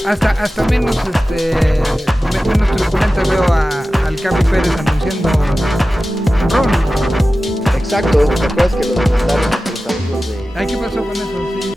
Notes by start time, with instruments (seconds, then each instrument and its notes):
0.12 closed hi-hat
0.22 wobble bass F#1, kick, snare, clap, closed hi-hat, shaker
0.36 closed hi-hat
0.45 open hi-hat, shaker
0.59 wobble bass E1, synth stab B3 E4 G4, snare, closed hi-hat
0.69 vibraphone A4, kick, closed hi-hat, shaker
0.82 synth stab B3 E4 G4, closed hi-hat
0.92 open hi-hat, shaker
1.05 clap, closed hi-hat
1.15 kick, snare, clap, closed hi-hat, shaker
1.29 synth stab B3 E4 G4, vibraphone B4, closed hi-hat
1.38 snare, open hi-hat, shaker
1.52 wobble bass E1, closed hi-hat
1.62 wobble bass E2, kick, closed hi-hat, shaker
1.75 wobble bass E1, closed hi-hat
1.85 open hi-hat, shaker
1.98 open hi-hat
2.08 kick, snare, clap, closed hi-hat, shaker
2.22 wobble bass E1, snare, closed hi-hat
2.31 open hi-hat, shaker
2.45 wobble bass E1, synth stab B3 E4 A4, snare, closed hi-hat
2.55 wobble bass A1, ambient pad G3 A3 E4 A4, kick, closed hi-hat, shaker
2.68 synth stab B3 C4 G4, closed hi-hat
2.78 wobble bass A1, snare, open hi-hat, shaker
2.91 wobble bass G1, closed hi-hat
3.01 kick, snare, clap, closed hi-hat, shaker
3.15 synth stab B3 C4 G4, closed hi-hat
3.24 open hi-hat, shaker
3.38 wobble bass A1, snare, closed hi-hat
3.48 synth stab B3 C4 G4, vibraphone G4, kick, closed hi-hat, shaker
3.61 vibraphone G4, closed hi-hat
3.71 open hi-hat, shaker
3.84 vibraphone G4, closed hi-hat
3.94 wobble bass B1, kick, snare, clap, closed hi-hat, shaker
4.08 closed hi-hat
4.17 open hi-hat, shaker
4.31 wobble bass A1, synth stab B3 C4 G4, snare, closed hi-hat
4.41 vibraphone E4, kick, closed hi-hat, shaker
4.54 synth stab B3 C4 G4, vibraphone E4, closed hi-hat
4.64 open hi-hat, shaker
4.77 clap, closed hi-hat
4.87 kick, snare, clap, closed hi-hat, shaker
5.01 synth stab B3 C4 G4, closed hi-hat
5.10 snare, open hi-hat, shaker
5.24 wobble bass A1, closed hi-hat
5.34 wobble bass G1, kick, closed hi-hat, shaker
5.47 closed hi-hat
5.57 wobble bass A1, open hi-hat, shaker
5.71 open hi-hat
5.80 kick, snare, clap, closed hi-hat, shaker
5.94 snare, closed hi-hat
6.03 open hi-hat, shaker
6.17 snare, closed hi-hat
6.27 wobble bass A1, kick, closed hi-hat, shaker
6.40 synth stab B3 C4 G4, closed hi-hat
6.50 wobble bass A1, snare, open hi-hat, shaker
6.63 wobble bass G1, closed hi-hat
6.73 kick, snare, clap, closed hi-hat, shaker
6.87 synth stab B3 C4 G4, closed hi-hat
6.97 open hi-hat, shaker
7.10 wobble bass A1, snare, closed hi-hat
7.20 synth stab B3 C4 G4, vibraphone G4, kick, closed hi-hat, shaker
7.33 vibraphone G4, closed hi-hat
7.43 open hi-hat, shaker
7.57 closed hi-hat
7.66 wobble bass B1, kick, snare, clap, closed hi-hat, shaker
7.80 closed hi-hat
7.90 open hi-hat, shaker
8.03 wobble bass A1, synth stab B3 C4 G4, snare, closed hi-hat
8.13 vibraphone A4, kick, closed hi-hat, shaker
8.26 synth stab B3 C4 G4, closed hi-hat
8.36 open hi-hat, shaker
8.50 clap, closed hi-hat
8.59 kick, snare, clap, closed hi-hat, shaker
8.73 synth stab B3 C4 G4, vibraphone B4, closed hi-hat
8.83 snare, open hi-hat, shaker
8.96 wobble bass A1, closed hi-hat
9.06 wobble bass A1, kick, snare, closed hi-hat, shaker
9.19 snare, closed hi-hat, shaker
9.29 snare, open hi-hat, shaker
9.43 snare, open hi-hat, shaker
9.52 snare, clap, closed hi-hat, shaker
9.66 snare, closed hi-hat, shaker
9.76 open hi-hat, shaker
9.89 synth stab B3 C4 A4, snare, closed hi-hat, shaker
9.99 ambient pad G3 B3 E4 B4, string section B3, sub drop
10.03 string section G3
10.12 synth stab B3 E4 G4
10.22 string section E5, open hi-hat
10.27 string section B5
10.59 synth stab B3 E4 G4
10.69 open hi-hat
10.92 synth stab B3 E4 G4, vibraphone G4
11.05 vibraphone G4
11.15 open hi-hat
11.29 vibraphone G4
11.62 open hi-hat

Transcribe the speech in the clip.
hasta hasta menos este me- menos truculenta veo a, al Capi Pérez anunciando un ron. Exacto. ¿Te acuerdas que lo demandaron nuestros amigos de... Ay, ¿qué pasó con eso? Sí,